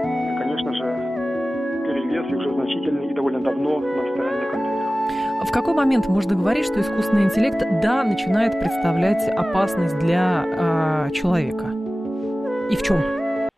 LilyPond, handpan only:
<<
  \new Staff \with { instrumentName = "Handpan" } { \time 6/8 \key a \major \tempo 4. = 53 b16 e'8 b8 fis'16 b16 e'16 cis'16 e'16 b16 fis'16 | cis'16 a'8 cis'8 a'16 cis'16 fis'16 cis'16 fis'16 cis'16 a'16 | cis'16 a'8 cis'8 a'16 cis'16 e'16 cis'16 e'16 cis'16 a'16 | a16 a'16 a16 e'16 cis'16 a'8 cis'16 a'16 cis'8 a'16 |
a16 a'16 a16 e'16 cis'16 a'8 cis'16 a'16 cis'8 a'16 | a16 a'16 a16 fis'16 cis'16 a'8 cis'16 a'16 cis'8 a'16 | }
  \new Staff \with { instrumentName = "Handpan" } { \clef bass \time 6/8 \key a \major e2. | fis2. | a2. | r2. |
r2. | r2. | }
>>